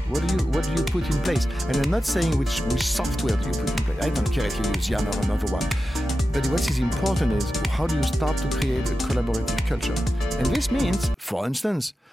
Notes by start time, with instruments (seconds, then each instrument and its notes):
Already playing: sub bass C2, analog synth pad C3 D#3 G3 A#3 D5
0.05 muted conga
0.15 synth keys C4 D#4 A#4 D5, synth pluck D#4, djembe tone, high conga, shaker
0.29 synth pluck C4, closed hi-hat, djembe slap, low conga, djembe bass, shaker
0.39 sub bass G1, synth pluck G4, kick, closed hi-hat, djembe tone, shaker
0.53 synth keys C4 D#4 A#4 D5, muted conga, low conga, shaker
0.63 shaker
0.77 synth pluck G4, closed hi-hat, djembe tone, shaker
0.87 finger snap, kick, closed hi-hat, muted conga, high conga, shaker
1.01 synth keys C4 D#4 A#4 D5, kick, mid tom, high conga, djembe tone
1.11 synth pluck F4, high conga, low conga, shaker
1.25 synth pluck C4, closed hi-hat, djembe slap, muted conga, djembe tone, shaker
1.35 sub bass A#1, analog synth pad D3 F3 F4 A4, synth pluck A#3, synth keys A#3 F4 A4 D5, kick, closed hi-hat, shaker
1.60 muted conga, djembe tone, shaker
1.74 sub bass F1, synth keys A#3 F4 A4 D5, closed hi-hat, high conga, low conga, shaker
1.84 sub bass A#1, finger snap, kick, closed hi-hat, djembe tone, shaker
1.99 muted conga
2.08 synth keys A#3 F4 A4 D5, synth pluck D4, high conga, djembe tone, shaker
2.22 synth pluck A#3, closed hi-hat, djembe slap, low conga, shaker
2.32 synth pluck F4, kick, closed hi-hat, high conga, shaker
2.46 synth keys A#3 F4 A4 D5, muted conga, djembe tone, shaker
2.56 sub bass F1, low conga, shaker
2.70 synth pluck F4, closed hi-hat, high conga, djembe tone, low conga, djembe bass, shaker
2.81 finger snap, kick, closed hi-hat, shaker
2.95 synth keys A#3 F4 A4 D5, djembe tone, high conga
3.05 sub bass A#1, synth pluck D4, mid tom, djembe bass, shaker
3.18 synth pluck A#3, closed hi-hat, muted conga, shaker
3.29 synth keys A#3 F4 A4 D5, synth pluck A#3, analog synth pad G4, kick, closed hi-hat, djembe tone, shaker
3.43 mid tom, shaker
3.53 muted conga, djembe tone, shaker
3.67 sub bass F1, synth keys A#3 F4 A4 D5, closed hi-hat, high conga, low conga, shaker
3.77 sub bass A#1, finger snap, kick, closed hi-hat, djembe tone, shaker
3.91 muted conga
4.01 synth keys A#3 F4 A4 D5, synth pluck D4, high conga, shaker
4.15 synth pluck A#3, closed hi-hat, djembe slap, djembe tone, djembe bass, low conga, shaker
4.26 sub bass F1, synth pluck F4, kick, closed hi-hat, shaker
4.39 synth keys A#3 F4 A4 D5, muted conga, djembe tone, low conga, shaker
4.50 djembe slap, shaker
4.64 synth keys A#3 F4 A4 D5, synth pluck F4, closed hi-hat, djembe tone, shaker
4.74 finger snap, kick, closed hi-hat, muted conga, high conga, shaker
4.88 kick, mid tom, high conga
4.98 synth keys A#3 F4 A4 D5, synth pluck D4, djembe tone, high conga, low conga, shaker
5.12 synth pluck A#3, closed hi-hat, muted conga, djembe slap, shaker
5.23 sub bass C2, analog synth pad C3 D#3 G3 D5, synth keys C4 D#4 A#4 D5, synth pluck C4, kick, closed hi-hat, shaker
5.36 djembe tone
5.47 muted conga, shaker
5.61 sub bass G1, synth keys C4 D#4 A#4 D5, closed hi-hat, high conga, djembe tone, low conga, shaker
5.71 sub bass C2, finger snap, kick, closed hi-hat, shaker
5.85 muted conga
5.95 synth keys C4 D#4 A#4 D5, synth pluck D#4, high conga, djembe tone, shaker
6.09 synth pluck C4, closed hi-hat, djembe slap, low conga, shaker
6.19 synth pluck G4, kick, closed hi-hat, high conga, djembe tone, shaker
6.34 synth keys C4 D#4 A#4 D5, muted conga, shaker
6.44 sub bass A#1, djembe tone, low conga, shaker
6.57 synth pluck G4, closed hi-hat, high conga, djembe bass, low conga, shaker
6.68 finger snap, kick, closed hi-hat, muted conga, shaker
6.82 synth keys C4 D#4 A#4 D5, high conga, djembe tone
6.92 sub bass C2, synth pluck F4, mid tom, djembe bass, shaker
7.06 synth pluck C4, closed hi-hat, muted conga, djembe tone, shaker
7.16 synth pluck C4, synth keys C4 D#4 A#4 D5, kick, closed hi-hat, shaker
7.30 mid tom, djembe tone
7.40 muted conga, shaker
7.54 sub bass G1, synth keys C4 D#4 A#4 D5, closed hi-hat, high conga, low conga, shaker
7.65 sub bass C2, finger snap, kick, closed hi-hat, djembe tone, shaker
7.78 muted conga
7.89 synth keys C4 D#4 A#4 D5, synth pluck D#4, djembe tone, high conga, shaker
8.02 synth pluck C4, closed hi-hat, djembe slap, low conga, djembe bass, shaker
8.13 sub bass G1, synth pluck G4, kick, closed hi-hat, djembe tone, shaker
8.26 synth keys C4 D#4 A#4 D5, muted conga, low conga, shaker
8.37 shaker
8.51 synth pluck G4, closed hi-hat, djembe tone, shaker
8.62 finger snap, kick, closed hi-hat, muted conga, high conga, shaker
8.75 synth keys C4 D#4 A#4 D5, kick, mid tom, high conga, djembe tone
8.85 synth pluck F4, high conga, low conga, shaker
8.99 synth pluck C4, closed hi-hat, djembe slap, muted conga, djembe tone, shaker
9.10 sub bass A#1, analog synth pad D3 F3 A#3 F4 A4, synth keys A#3 F4 A4 D5, synth pluck A#3, kick, closed hi-hat, shaker
9.34 muted conga, djembe tone, shaker
9.48 sub bass F1, synth keys A#3 F4 A4 D5, closed hi-hat, high conga, low conga, shaker
9.58 sub bass A#1, finger snap, kick, closed hi-hat, djembe tone, shaker
9.72 muted conga
9.82 synth keys A#3 F4 A4 D5, synth pluck D4, high conga, djembe tone, shaker
9.96 synth pluck A#3, closed hi-hat, djembe slap, low conga, shaker
10.07 synth pluck F4, kick, closed hi-hat, high conga, shaker
10.20 synth keys A#3 F4 A4 D5, muted conga, djembe tone, shaker
10.31 sub bass F1, low conga, shaker
10.45 synth pluck F4, closed hi-hat, high conga, djembe tone, low conga, djembe bass, shaker
10.55 finger snap, kick, closed hi-hat, muted conga, shaker
10.69 synth keys A#3 F4 A4 D5, high conga, djembe tone
10.79 sub bass A#1, synth pluck D4, mid tom, djembe bass, shaker
10.93 synth pluck A#3, closed hi-hat, muted conga, shaker
11.03 synth pluck A#3, synth keys A#3 F4 A4 D5, kick, closed hi-hat, djembe tone, shaker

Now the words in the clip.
What do you, what do you put in place? And I'm not saying which, which software do you put in place. I don't care if you use Yammer or another one. But what is important is how do you start to create a collaborative culture? And this means, for instance,